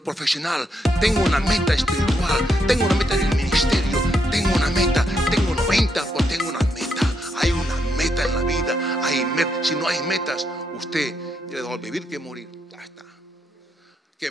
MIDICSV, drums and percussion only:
0, 0, Header, 1, 2, 480
1, 0, Start_track
1, 0, Tempo, 410959
1, 995, Time_signature, 4, 2, 24, 8
1, 16289, End_track
2, 0, Start_track
2, 0, Title_t, "Drums"
2, 995, Note_on_c, 9, 36, 120
2, 995, Note_on_c, 9, 42, 69
2, 1111, Note_off_c, 9, 42, 0
2, 1112, Note_off_c, 9, 36, 0
2, 1115, Note_on_c, 9, 42, 41
2, 1232, Note_off_c, 9, 42, 0
2, 1235, Note_on_c, 9, 46, 102
2, 1351, Note_off_c, 9, 46, 0
2, 1355, Note_on_c, 9, 42, 39
2, 1472, Note_off_c, 9, 42, 0
2, 1475, Note_on_c, 9, 36, 119
2, 1475, Note_on_c, 9, 38, 120
2, 1475, Note_on_c, 9, 42, 65
2, 1475, Note_on_c, 9, 76, 36
2, 1592, Note_off_c, 9, 36, 0
2, 1592, Note_off_c, 9, 38, 0
2, 1592, Note_off_c, 9, 42, 0
2, 1592, Note_off_c, 9, 76, 0
2, 1595, Note_on_c, 9, 42, 39
2, 1711, Note_off_c, 9, 42, 0
2, 1714, Note_on_c, 9, 46, 104
2, 1831, Note_off_c, 9, 46, 0
2, 1835, Note_on_c, 9, 42, 41
2, 1951, Note_off_c, 9, 42, 0
2, 1954, Note_on_c, 9, 42, 66
2, 1955, Note_on_c, 9, 36, 122
2, 2071, Note_off_c, 9, 42, 0
2, 2072, Note_off_c, 9, 36, 0
2, 2075, Note_on_c, 9, 42, 42
2, 2191, Note_off_c, 9, 42, 0
2, 2195, Note_on_c, 9, 46, 104
2, 2195, Note_on_c, 9, 76, 75
2, 2311, Note_off_c, 9, 46, 0
2, 2311, Note_off_c, 9, 76, 0
2, 2315, Note_on_c, 9, 42, 43
2, 2432, Note_off_c, 9, 42, 0
2, 2435, Note_on_c, 9, 36, 121
2, 2435, Note_on_c, 9, 38, 115
2, 2435, Note_on_c, 9, 42, 65
2, 2551, Note_off_c, 9, 38, 0
2, 2551, Note_off_c, 9, 42, 0
2, 2552, Note_off_c, 9, 36, 0
2, 2555, Note_on_c, 9, 42, 40
2, 2671, Note_off_c, 9, 42, 0
2, 2674, Note_on_c, 9, 46, 106
2, 2791, Note_off_c, 9, 46, 0
2, 2795, Note_on_c, 9, 42, 40
2, 2795, Note_on_c, 9, 76, 37
2, 2912, Note_off_c, 9, 42, 0
2, 2912, Note_off_c, 9, 76, 0
2, 2915, Note_on_c, 9, 36, 122
2, 2915, Note_on_c, 9, 42, 67
2, 3031, Note_off_c, 9, 42, 0
2, 3032, Note_off_c, 9, 36, 0
2, 3035, Note_on_c, 9, 42, 41
2, 3151, Note_off_c, 9, 42, 0
2, 3155, Note_on_c, 9, 46, 104
2, 3271, Note_off_c, 9, 46, 0
2, 3275, Note_on_c, 9, 42, 41
2, 3392, Note_off_c, 9, 42, 0
2, 3394, Note_on_c, 9, 38, 121
2, 3394, Note_on_c, 9, 42, 67
2, 3395, Note_on_c, 9, 36, 121
2, 3511, Note_off_c, 9, 38, 0
2, 3511, Note_off_c, 9, 42, 0
2, 3512, Note_off_c, 9, 36, 0
2, 3515, Note_on_c, 9, 42, 37
2, 3515, Note_on_c, 9, 76, 71
2, 3631, Note_off_c, 9, 42, 0
2, 3631, Note_off_c, 9, 76, 0
2, 3634, Note_on_c, 9, 46, 111
2, 3751, Note_off_c, 9, 46, 0
2, 3754, Note_on_c, 9, 42, 40
2, 3871, Note_off_c, 9, 42, 0
2, 3875, Note_on_c, 9, 36, 119
2, 3875, Note_on_c, 9, 42, 65
2, 3991, Note_off_c, 9, 42, 0
2, 3992, Note_off_c, 9, 36, 0
2, 3995, Note_on_c, 9, 42, 40
2, 4111, Note_off_c, 9, 42, 0
2, 4115, Note_on_c, 9, 38, 64
2, 4115, Note_on_c, 9, 46, 110
2, 4115, Note_on_c, 9, 76, 37
2, 4232, Note_off_c, 9, 38, 0
2, 4232, Note_off_c, 9, 46, 0
2, 4232, Note_off_c, 9, 76, 0
2, 4235, Note_on_c, 9, 42, 40
2, 4351, Note_off_c, 9, 42, 0
2, 4355, Note_on_c, 9, 36, 127
2, 4355, Note_on_c, 9, 38, 122
2, 4355, Note_on_c, 9, 42, 64
2, 4471, Note_off_c, 9, 38, 0
2, 4471, Note_off_c, 9, 42, 0
2, 4472, Note_off_c, 9, 36, 0
2, 4474, Note_on_c, 9, 42, 39
2, 4591, Note_off_c, 9, 42, 0
2, 4594, Note_on_c, 9, 46, 109
2, 4711, Note_off_c, 9, 46, 0
2, 4715, Note_on_c, 9, 42, 39
2, 4831, Note_off_c, 9, 42, 0
2, 4834, Note_on_c, 9, 42, 62
2, 4834, Note_on_c, 9, 76, 75
2, 4835, Note_on_c, 9, 36, 123
2, 4951, Note_off_c, 9, 42, 0
2, 4951, Note_off_c, 9, 76, 0
2, 4952, Note_off_c, 9, 36, 0
2, 4955, Note_on_c, 9, 42, 40
2, 5071, Note_off_c, 9, 42, 0
2, 5074, Note_on_c, 9, 46, 109
2, 5191, Note_off_c, 9, 46, 0
2, 5314, Note_on_c, 9, 38, 121
2, 5314, Note_on_c, 9, 42, 61
2, 5315, Note_on_c, 9, 36, 126
2, 5431, Note_off_c, 9, 38, 0
2, 5431, Note_off_c, 9, 42, 0
2, 5432, Note_off_c, 9, 36, 0
2, 5434, Note_on_c, 9, 42, 36
2, 5434, Note_on_c, 9, 76, 37
2, 5551, Note_off_c, 9, 42, 0
2, 5551, Note_off_c, 9, 76, 0
2, 5554, Note_on_c, 9, 46, 111
2, 5671, Note_off_c, 9, 46, 0
2, 5674, Note_on_c, 9, 42, 39
2, 5791, Note_off_c, 9, 42, 0
2, 5794, Note_on_c, 9, 42, 63
2, 5795, Note_on_c, 9, 36, 124
2, 5911, Note_off_c, 9, 42, 0
2, 5912, Note_off_c, 9, 36, 0
2, 5915, Note_on_c, 9, 42, 39
2, 6031, Note_off_c, 9, 42, 0
2, 6034, Note_on_c, 9, 46, 113
2, 6151, Note_off_c, 9, 46, 0
2, 6154, Note_on_c, 9, 42, 38
2, 6154, Note_on_c, 9, 76, 82
2, 6271, Note_off_c, 9, 42, 0
2, 6271, Note_off_c, 9, 76, 0
2, 6274, Note_on_c, 9, 38, 116
2, 6274, Note_on_c, 9, 42, 62
2, 6275, Note_on_c, 9, 36, 126
2, 6391, Note_off_c, 9, 38, 0
2, 6391, Note_off_c, 9, 42, 0
2, 6392, Note_off_c, 9, 36, 0
2, 6394, Note_on_c, 9, 42, 37
2, 6511, Note_off_c, 9, 42, 0
2, 6514, Note_on_c, 9, 46, 112
2, 6631, Note_off_c, 9, 46, 0
2, 6634, Note_on_c, 9, 42, 39
2, 6751, Note_off_c, 9, 42, 0
2, 6754, Note_on_c, 9, 42, 64
2, 6754, Note_on_c, 9, 76, 40
2, 6755, Note_on_c, 9, 36, 121
2, 6871, Note_off_c, 9, 36, 0
2, 6871, Note_off_c, 9, 42, 0
2, 6871, Note_off_c, 9, 76, 0
2, 6874, Note_on_c, 9, 42, 37
2, 6991, Note_off_c, 9, 42, 0
2, 6994, Note_on_c, 9, 46, 108
2, 7111, Note_off_c, 9, 46, 0
2, 7114, Note_on_c, 9, 42, 39
2, 7231, Note_off_c, 9, 42, 0
2, 7234, Note_on_c, 9, 38, 117
2, 7234, Note_on_c, 9, 42, 62
2, 7235, Note_on_c, 9, 36, 127
2, 7351, Note_off_c, 9, 38, 0
2, 7351, Note_off_c, 9, 42, 0
2, 7352, Note_off_c, 9, 36, 0
2, 7354, Note_on_c, 9, 42, 37
2, 7471, Note_off_c, 9, 42, 0
2, 7474, Note_on_c, 9, 46, 111
2, 7474, Note_on_c, 9, 76, 84
2, 7591, Note_off_c, 9, 46, 0
2, 7591, Note_off_c, 9, 76, 0
2, 7594, Note_on_c, 9, 42, 38
2, 7711, Note_off_c, 9, 42, 0
2, 7714, Note_on_c, 9, 42, 64
2, 7715, Note_on_c, 9, 36, 127
2, 7831, Note_off_c, 9, 36, 0
2, 7831, Note_off_c, 9, 42, 0
2, 7834, Note_on_c, 9, 42, 38
2, 7951, Note_off_c, 9, 42, 0
2, 7954, Note_on_c, 9, 38, 63
2, 7954, Note_on_c, 9, 46, 113
2, 8071, Note_off_c, 9, 38, 0
2, 8071, Note_off_c, 9, 46, 0
2, 8074, Note_on_c, 9, 42, 40
2, 8074, Note_on_c, 9, 76, 42
2, 8191, Note_off_c, 9, 42, 0
2, 8191, Note_off_c, 9, 76, 0
2, 8194, Note_on_c, 9, 38, 109
2, 8194, Note_on_c, 9, 42, 60
2, 8195, Note_on_c, 9, 36, 127
2, 8311, Note_off_c, 9, 38, 0
2, 8311, Note_off_c, 9, 42, 0
2, 8312, Note_off_c, 9, 36, 0
2, 8315, Note_on_c, 9, 42, 39
2, 8431, Note_off_c, 9, 42, 0
2, 8434, Note_on_c, 9, 46, 116
2, 8551, Note_off_c, 9, 46, 0
2, 8555, Note_on_c, 9, 42, 40
2, 8672, Note_off_c, 9, 42, 0
2, 8675, Note_on_c, 9, 36, 115
2, 8675, Note_on_c, 9, 49, 87
2, 8791, Note_off_c, 9, 49, 0
2, 8792, Note_off_c, 9, 36, 0
2, 9635, Note_on_c, 9, 37, 61
2, 9752, Note_off_c, 9, 37, 0
2, 16289, End_track
0, 0, End_of_file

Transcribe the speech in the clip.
profesional, tengo una meta espiritual, tengo una meta en el ministerio, tengo una meta, tengo 90, pues tengo una meta. Hay una meta en la vida, hay si no hay metas, usted le da vivir que morir. Ya está. Que